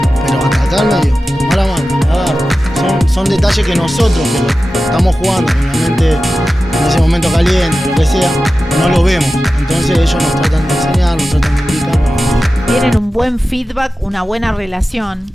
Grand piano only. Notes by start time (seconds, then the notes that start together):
0.03 D#3 G#3 C4 C#4 F4
0.77 D#3 G#3 C4 C#4 F4
2.01 D#3 G#3 C4 C#4 F4
2.76 D#3 G#3 C4 C#4 F4
3.99 C#3 G#3 A#3 C4 F4
4.74 C#3 G#3 A#3 C4 F4
5.97 D#3 F#3 A#3 C#4 F4
6.73 D#3 F#3 A#3 C#4 F4
7.96 D#3 G#3 C4 C#4 F4
8.71 D#3 G#3 C4 C#4 F4
9.94 D#3 G#3 C4 C#4 F4
10.69 D#3 G#3 C4 C#4 F4
11.93 C#3 G#3 A#3 C4 F4
12.67 C#3 G#3 A#3 C4 F4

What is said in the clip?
pero atacar al medio, tomar la marca, la das. Son, son detalles que nosotros, que lo estamos jugando con la mente en ese momento caliente o lo que sea, no lo vemos. Entonces ellos nos tratan de enseñar, nos tratan de indicar para dónde ir. Tienen un buen feedback, una buena relación.